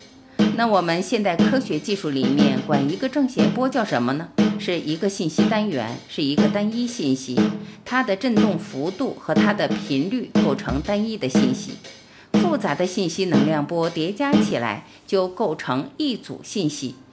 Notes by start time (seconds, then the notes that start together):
0.39 snare, closed hi-hat
0.73 open hi-hat
0.89 open hi-hat
1.39 snare, closed hi-hat
1.72 open hi-hat
1.89 open hi-hat
2.23 snare
2.39 snare, closed hi-hat
2.56 snare
2.72 snare
2.89 open hi-hat
3.39 snare, closed hi-hat
3.72 open hi-hat
3.88 open hi-hat
4.38 snare, closed hi-hat
4.72 open hi-hat
4.89 open hi-hat
5.38 snare, closed hi-hat
5.72 open hi-hat
5.88 open hi-hat
6.38 snare, closed hi-hat
6.72 open hi-hat
6.88 open hi-hat
7.37 snare, closed hi-hat
7.87 open hi-hat
8.36 snare, closed hi-hat
8.70 open hi-hat
8.86 open hi-hat
9.36 snare, closed hi-hat
9.70 snare
9.85 open hi-hat
10.35 snare, closed hi-hat
10.68 kick, open hi-hat
10.85 open hi-hat
11.35 snare, closed hi-hat
11.69 open hi-hat
11.84 open hi-hat
12.34 snare, closed hi-hat
12.67 open hi-hat
12.84 open hi-hat
13.34 snare, closed hi-hat
13.83 open hi-hat
14.33 snare, closed hi-hat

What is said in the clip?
那我们现代科学技术里面管一个正弦波叫什么呢？是一个信息单元，是一个单一信息，它的振动幅度和它的频率构成单一的信息。复杂的信息能量波叠加起来，就构成一组信息，